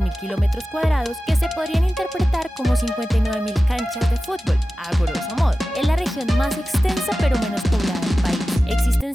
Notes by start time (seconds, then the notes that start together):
Already playing: F5 G#5
0.15 closed hi-hat
0.30 cross-stick
0.38 kick
0.53 closed hi-hat
0.60 closed hi-hat
0.83 kick, cross-stick
1.06 cross-stick, closed hi-hat
1.29 kick, snare
1.43 F5, closed hi-hat
1.51 closed hi-hat
1.66 closed hi-hat
1.74 kick, snare
1.89 closed hi-hat
1.97 C#5, closed hi-hat
2.12 closed hi-hat
2.19 kick, snare
2.34 closed hi-hat
2.42 closed hi-hat
2.57 closed hi-hat
2.65 D#5, kick, snare
2.80 closed hi-hat
2.88 D#5, closed hi-hat
3.02 closed hi-hat
3.10 kick, snare
3.25 D#5, closed hi-hat
3.33 D#5, closed hi-hat
3.48 closed hi-hat
3.56 kick, snare
3.71 closed hi-hat
3.79 F5, closed hi-hat
3.93 closed hi-hat
4.01 kick, snare
4.16 closed hi-hat
4.24 closed hi-hat
4.39 closed hi-hat
4.47 kick, snare
4.62 closed hi-hat
4.70 closed hi-hat
4.84 closed hi-hat
4.92 kick, snare
5.07 F5, closed hi-hat
5.15 snare, closed hi-hat
5.30 closed hi-hat
5.38 kick, snare
5.53 closed hi-hat
5.60 C#5, snare, closed hi-hat
5.75 closed hi-hat
5.83 kick, snare
5.98 closed hi-hat
6.06 snare, closed hi-hat
6.21 closed hi-hat
6.28 D#5, kick, snare
6.43 closed hi-hat
6.51 snare, closed hi-hat
6.66 closed hi-hat
6.74 kick, snare
6.89 snare, closed hi-hat
6.97 D#5, snare, closed hi-hat
7.12 F5, snare, closed hi-hat
7.19 kick, snare
7.34 snare, closed hi-hat
7.42 snare, closed hi-hat
7.57 snare, closed hi-hat
7.65 kick, snare
7.72 snare
7.80 snare, closed hi-hat
7.84 snare
7.87 snare, closed hi-hat
7.95 snare
8.02 snare, closed hi-hat
8.06 snare
8.10 kick, snare
8.18 snare
8.25 snare, closed hi-hat
8.29 snare
8.33 snare, closed hi-hat
8.40 snare
8.48 snare, closed hi-hat
8.52 F5, snare, shaker
8.56 A#1, kick
8.71 F5, closed hi-hat, shaker
8.79 closed hi-hat, shaker
8.93 closed hi-hat, shaker